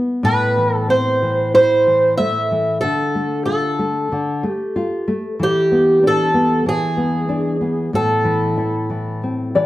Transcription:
Already playing: B3
0.23 A2 B4
0.57 E3
0.76 A4
0.89 C4 C5
1.22 E3
1.54 E4 C5
1.87 E3
2.17 A3 E5
2.51 E3
2.81 D3 A4
3.15 A3
3.46 F4 A4
3.79 A3
4.12 D3
4.43 A3
4.50 G4
4.76 F4
5.08 A3
5.39 E3 G4
5.72 B3
6.03 D4 A4
6.34 B3
6.66 E3 G#4
6.97 B3
7.29 D4
7.61 B3
7.93 A2 A4
8.25 E3
8.58 E4
8.90 E3
9.23 C4
9.55 E3 D5

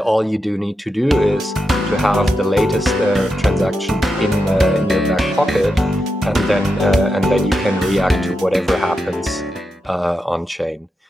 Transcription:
1.10 G1 G3 B3 F#4 A4, kick, closed hi-hat
1.40 closed hi-hat
1.55 G1, closed hi-hat
1.69 A1 G3 B3 F#4 B4, kick, snare, clap, closed hi-hat
1.98 G1, closed hi-hat
2.13 G3 B3 F#4 B4, closed hi-hat
2.28 kick, closed hi-hat
2.43 closed hi-hat
2.56 G1 G3 B3 F#4 A4, closed hi-hat
2.72 closed hi-hat
2.86 G2 G3 B3 F#4 B4, kick, snare, clap, closed hi-hat
3.15 B1, open hi-hat
3.30 F#1, closed hi-hat
3.44 F1 G3 E4 F4 A4, kick, closed hi-hat
3.60 closed hi-hat
3.73 D4 G4, closed hi-hat
3.88 F1 E4 A4, closed hi-hat
4.02 A1 F4 B4, kick, snare, clap, closed hi-hat
4.18 G4 C5
4.31 G1 A4 D5, closed hi-hat
4.47 B4 E5, closed hi-hat
4.60 D2 F#3 D4 E4 C#5, kick, closed hi-hat
4.76 closed hi-hat
4.90 D2 F#3 D4 E4 C#5, closed hi-hat
5.05 closed hi-hat
5.19 D3 F#3 D4 E4 C#5, kick, snare, clap, closed hi-hat
5.34 closed hi-hat
5.48 D2, open hi-hat
5.63 G#1, closed hi-hat
5.77 G1 G3 B3 F#4 A4, kick, closed hi-hat
5.93 closed hi-hat
6.06 closed hi-hat
6.22 G1, closed hi-hat
6.35 A1 G3 B3 F#4 B4, kick, snare, clap, closed hi-hat
6.64 G1, closed hi-hat
6.80 G3 B3 F#4 A4, closed hi-hat
6.93 kick, closed hi-hat
7.22 G1 G3 B3 F#4 A4, closed hi-hat
7.38 closed hi-hat
7.52 G2 G3 B3 F#4 A4, kick, snare, clap, closed hi-hat
7.81 B1, open hi-hat
7.96 F#1, closed hi-hat
8.10 F2 G3 E4 F4 A4, kick, closed hi-hat
8.26 closed hi-hat
8.39 closed hi-hat
8.54 F2, closed hi-hat
8.68 G2 G3 E4 F4 G4, kick, snare, clap, closed hi-hat
8.97 F2, closed hi-hat
9.12 G3 E4 F4 A4, closed hi-hat
9.26 D2 F#3 D4 E4 C#5, kick, closed hi-hat
9.55 E2 F#3 D4 E4 B4 A5, closed hi-hat
9.71 closed hi-hat
9.83 D3 F#3 D4 E4 C#5 F#5, kick, snare
10.00 high tom
10.13 D2 E5, mid tom
10.29 D#2, floor tom

